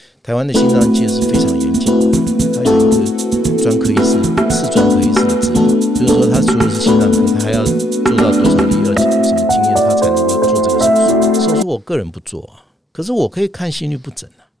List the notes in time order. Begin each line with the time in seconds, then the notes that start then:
0.54 A3 C4 E4 F#4 B4, shaker
0.69 shaker
0.81 high conga, shaker
0.96 shaker
1.08 shaker
1.21 high conga, shaker
1.33 A3 C4 E4 F#4 B4, high conga, low conga, shaker
1.48 shaker
1.60 shaker
1.74 high conga, shaker
1.86 A3 C4 E4 F#4 B4, high conga, shaker
2.01 shaker
2.13 low conga, shaker
2.27 high conga, shaker
2.40 high conga, low conga, shaker
2.53 shaker
2.65 A3 C4 E4 F#4 A4, shaker
2.80 shaker
2.92 high conga, shaker
3.06 shaker
3.19 shaker
3.32 high conga, shaker
3.45 high conga, low conga, shaker
3.58 shaker
3.71 shaker
3.85 high conga, shaker
3.96 A3 C4 E4 F#4 B4, cross-stick, high conga, shaker
4.11 shaker
4.24 low conga, shaker
4.37 E5, cross-stick, high conga, shaker
4.50 F#5, high conga, low conga, shaker
4.64 E5, shaker
4.75 A3 B3 D4 F#4 B4, shaker
4.90 shaker
5.02 high conga, shaker
5.16 cross-stick, shaker
5.29 shaker
5.42 high conga, shaker
5.54 A3 B3 D4 F#4 A4, high conga, low conga, shaker
5.69 shaker
5.81 shaker
5.96 high conga, shaker
6.07 A3 B3 D4 F#4 A4, high conga, shaker
6.22 shaker
6.34 low conga, shaker
6.48 cross-stick, high conga, shaker
6.60 cross-stick, high conga, low conga, shaker
6.74 shaker
6.86 A3 B3 D4 F#4 B4, shaker
7.01 shaker
7.13 high conga, shaker
7.27 shaker
7.40 shaker
7.53 high conga, shaker
7.66 high conga, low conga, shaker
7.79 shaker
7.92 shaker
8.06 cross-stick, high conga, shaker
8.18 A3 B3 D4 F#4 D5, cross-stick, high conga, shaker
8.33 shaker
8.44 G#3 C4 D4 E4 B4, low conga, shaker
8.58 cross-stick, high conga, shaker
8.71 high conga, low conga, shaker
8.85 shaker
8.95 A3 C4 E4 F#4 C5 E5, shaker
9.11 shaker
9.23 shaker
9.38 shaker
9.49 F#5, shaker
9.64 shaker
9.75 D5, shaker
9.90 shaker
10.02 C5, shaker
10.17 shaker
10.29 shaker
10.42 C5, shaker
10.56 shaker
10.69 shaker
10.81 E5, shaker
10.96 shaker
11.06 A3 C4 E4 F#4, shaker
11.10 D5
11.22 shaker
11.34 shaker
11.48 shaker